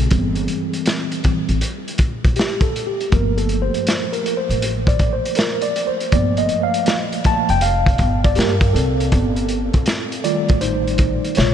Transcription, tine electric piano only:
0.11 1.20 E3 medium
0.11 1.20 G3 soft
0.11 1.20 C4 medium
1.24 1.58 E3 soft
1.24 1.58 G3 soft
1.24 1.58 C4 medium
2.37 2.62 G4 medium
2.62 2.88 A4 medium
2.87 3.13 G4 medium
3.11 6.08 F3 medium
3.11 6.08 A3 medium
3.11 6.08 A#3 medium
3.11 3.38 A#4 medium
3.37 3.63 A4 medium
3.62 4.13 C5 medium
4.13 4.38 A#4 medium
4.37 4.89 C5 medium
4.88 5.13 D5 medium
5.13 5.36 C5 medium
5.37 5.63 A#4 medium
5.62 5.88 D5 loud
5.87 6.13 C5 medium
6.12 7.20 F3 medium
6.12 7.20 A3 medium
6.12 7.21 A#3 medium
6.12 6.38 D5 medium
6.38 6.63 D#5 medium
6.63 6.98 F5 loud
7.24 7.58 F3 medium
7.24 7.58 A3 soft
7.24 7.59 A#3 medium
7.24 7.51 A5 loud
7.50 7.63 G5 loud
7.62 8.26 F5 loud
8.24 8.37 D5 loud
8.36 8.54 A#3 medium
8.36 8.53 G4 medium
8.36 9.09 A#4 medium
8.73 10.21 C4 medium
8.73 10.28 A4 medium
10.24 11.33 D#3 medium
10.24 11.33 G3 medium
10.24 11.33 A3 medium
10.24 10.59 F4 medium
10.24 10.63 D5 medium
10.61 11.33 D#4 medium
10.61 11.39 C5 medium
11.36 11.53 C3 medium
11.36 11.53 C#3 medium
11.36 11.53 G#3 soft
11.36 11.53 F4 medium
11.36 11.53 C#5 loud

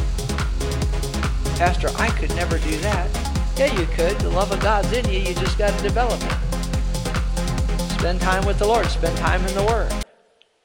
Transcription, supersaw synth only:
0.29 0.35 C#3 medium
0.29 0.35 E3 medium
0.29 0.35 G#3 medium
0.61 0.90 C#3 medium
0.61 0.90 E3 medium
0.61 0.90 G#3 medium
0.93 0.98 C#3 medium
0.93 0.98 E3 medium
0.93 0.98 G#3 medium
1.14 1.19 C#3 medium
1.14 1.19 E3 medium
1.14 1.19 G#3 medium
1.45 1.54 C#3 medium
1.45 1.54 E3 medium
1.45 1.54 G#3 medium
1.66 1.72 C#3 loud
1.66 1.72 E3 medium
1.66 1.72 G#3 loud
1.98 2.04 C#3 medium
1.98 2.04 E3 medium
1.98 2.04 G#3 medium
2.30 2.59 C#3 medium
2.30 2.59 E3 medium
2.30 2.59 G#3 medium
2.62 2.67 C#3 medium
2.62 2.67 E3 medium
2.62 2.67 G#3 medium
2.93 2.99 C#3 medium
2.93 2.99 E3 medium
2.93 2.99 G#3 medium
3.14 3.20 C#3 medium
3.14 3.20 E3 medium
3.14 3.20 G#3 medium
3.35 3.41 F3 loud
3.35 3.41 G#3 medium
3.35 3.41 C4 loud
3.67 3.73 F3 medium
3.67 3.73 G#3 medium
3.67 3.73 C4 loud
3.99 4.28 F3 medium
3.99 4.28 G#3 medium
3.99 4.28 C4 loud
4.31 4.36 F3 medium
4.31 4.36 G#3 medium
4.31 4.36 C4 medium
4.52 4.57 F3 medium
4.52 4.57 G#3 medium
4.52 4.57 C4 medium
4.83 4.92 F3 medium
4.83 4.92 G#3 medium
4.83 4.92 C4 medium
5.04 5.10 F3 loud
5.04 5.10 G#3 medium
5.04 5.10 C4 loud
5.36 5.42 F3 medium
5.36 5.42 G#3 medium
5.36 5.42 C4 medium
5.68 5.97 F3 medium
5.68 5.97 G#3 medium
5.68 5.97 C4 loud
6.00 6.05 F3 medium
6.00 6.05 G#3 medium
6.00 6.05 C4 medium
6.21 6.26 F3 medium
6.21 6.26 G#3 medium
6.21 6.26 C4 medium
6.52 6.61 F3 medium
6.52 6.61 G#3 medium
6.52 6.61 C4 medium
6.73 6.79 F3 loud
6.73 6.79 G#3 medium
6.73 6.79 C4 loud
7.05 7.11 F3 medium
7.05 7.11 G#3 medium
7.05 7.11 C4 medium
7.37 7.66 F3 medium
7.37 7.66 G#3 medium
7.37 7.66 C4 medium
7.69 7.74 F3 medium
7.69 7.74 G#3 medium
7.69 7.74 C4 medium
7.90 7.95 F3 medium
7.90 7.95 G#3 medium
7.90 7.95 C4 medium
8.21 8.30 F3 medium
8.21 8.30 G#3 medium
8.21 8.30 C4 medium
8.42 8.48 F3 loud
8.42 8.48 G#3 medium
8.42 8.48 C4 loud
8.74 8.80 F3 medium
8.74 8.80 G#3 medium
8.74 8.80 C4 medium
9.06 9.35 F3 medium
9.06 9.35 G#3 medium
9.06 9.35 C4 medium
9.38 9.43 F3 medium
9.38 9.43 G#3 medium
9.38 9.43 C4 medium
9.59 9.64 F3 medium
9.59 9.64 G#3 medium
9.59 9.64 C4 medium
9.90 9.99 F3 medium
9.90 9.99 G#3 medium
9.90 9.99 C4 medium

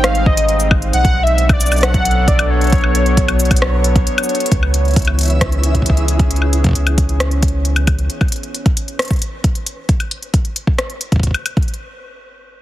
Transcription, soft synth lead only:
0.04 0.28 F5 loud
0.26 0.71 D#5 loud
0.93 1.25 F#5 loud
1.23 1.53 E5 loud
1.53 1.85 D5 loud
1.83 2.29 F#5 loud
2.28 2.52 D5 loud
2.50 4.07 C#5 loud

